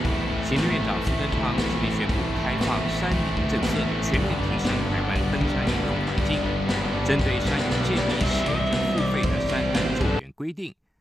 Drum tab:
CC |----------------|----------------|----------------|----------------|
RD |----------------|----------------|----------------|----------------|
HH |o---o---o---o---|o---o---o---o---|o---o---o---o---|o---o-----------|
SD |----o-------o---|----o-------o---|----o-------o--o|-o--o---o-ooo-oo|
BD |o-------o-o-----|o-------o-o-----|o-------o-o-----|o-------o-------|

CC |x---------------|
RD |--x-x-x-x-x-x-x-|
HH |----------------|
SD |----o-----o-o---|
BD |o-------o-----o-|